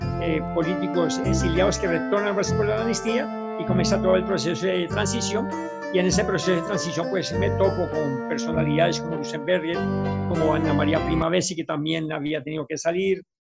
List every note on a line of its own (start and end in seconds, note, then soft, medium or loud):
0.00 0.49 F1 medium
0.00 0.50 F2 medium
0.00 0.59 F3 medium
0.00 0.59 F4 medium
0.00 4.93 A4 medium
0.00 1.26 F5 medium
0.62 0.93 D4 medium
0.62 1.09 A4 medium
0.62 1.08 C5 medium
0.62 0.91 D5 medium
0.62 1.09 F5 medium
0.94 1.25 C4 medium
0.94 1.23 C5 medium
1.24 1.72 C2 medium
1.24 1.73 C2 medium
1.24 1.40 E4 medium
1.24 1.39 E5 medium
1.24 2.48 E5 medium
1.39 1.46 C4 medium
1.39 1.54 C5 medium
1.55 1.68 D4 medium
1.55 1.84 D5 medium
1.84 2.14 C4 medium
1.84 2.31 A4 medium
1.84 2.31 C5 medium
1.84 2.14 C5 medium
1.84 2.31 E5 medium
2.16 2.46 A#3 medium
2.16 2.45 A#4 medium
2.46 2.95 F1 medium
2.46 2.95 F2 medium
2.46 2.60 A3 medium
2.46 2.75 A4 medium
2.46 4.90 F5 medium
2.78 2.92 G3 medium
2.78 3.06 G4 medium
3.08 4.57 A3 medium
3.08 4.56 A4 medium
3.08 3.53 A4 medium
3.08 3.54 C5 medium
3.08 3.53 F5 medium
3.69 4.17 C2 medium
4.30 4.75 A4 medium
4.30 4.75 C5 medium
4.30 4.75 F5 medium
4.90 5.39 G1 medium
4.90 5.39 G2 medium
4.90 5.47 G3 medium
4.90 5.48 G4 medium
4.90 5.96 A#4 medium
4.90 9.43 D5 medium
5.52 5.66 E4 medium
5.52 5.97 A#4 medium
5.52 5.98 A#4 medium
5.52 5.97 D5 medium
5.52 5.80 E5 medium
5.82 6.12 D4 medium
5.82 6.10 D5 medium
6.12 6.60 D2 medium
6.12 6.61 D2 medium
6.12 6.26 F#4 medium
6.12 7.04 C5 medium
6.12 6.41 F#5 medium
6.42 6.72 E4 medium
6.42 6.71 E5 medium
6.73 6.86 D4 medium
6.73 7.17 A4 medium
6.73 7.18 C5 medium
6.73 7.01 D5 medium
6.73 7.18 D5 medium
7.02 7.16 C4 medium
7.02 7.31 C5 medium
7.32 7.81 G1 medium
7.32 7.81 G2 medium
7.32 7.63 A#3 medium
7.32 9.70 A#4 medium
7.32 7.61 A#4 medium
7.63 7.77 A3 medium
7.63 7.92 A4 medium
7.93 9.41 A#3 medium
7.93 8.38 G4 medium
7.93 8.38 A#4 medium
7.93 9.40 A#4 medium
7.93 8.38 D5 medium
8.54 9.01 D2 medium
9.14 9.58 G4 medium
9.14 9.58 A#4 medium
9.14 9.59 D5 medium
9.73 10.27 G1 medium
9.73 10.27 G2 medium
9.73 10.31 G3 medium
9.73 10.30 G4 medium
9.73 9.82 G4 medium
9.73 9.81 B4 medium
9.73 10.98 B4 medium
9.73 10.97 F5 medium
9.73 9.83 F5 medium
10.04 10.12 G4 medium
10.04 10.13 B4 medium
10.04 10.12 F5 soft
10.34 10.88 G1 medium
10.34 10.88 G2 medium
10.34 10.65 E4 loud
10.34 10.42 G4 medium
10.34 10.42 B4 medium
10.34 10.63 E5 medium
10.34 10.43 F5 medium
10.64 10.95 D4 medium
10.64 10.73 G4 medium
10.64 10.74 B4 medium
10.64 10.93 D5 medium
10.64 10.73 F5 medium
10.95 11.23 C2 medium
10.95 11.23 C3 medium
10.95 11.09 F4 medium
10.95 11.04 G4 medium
10.95 11.04 C5 medium
10.95 11.23 C5 medium
10.95 11.04 E5 medium
10.95 11.23 F5 medium
10.95 11.23 G5 medium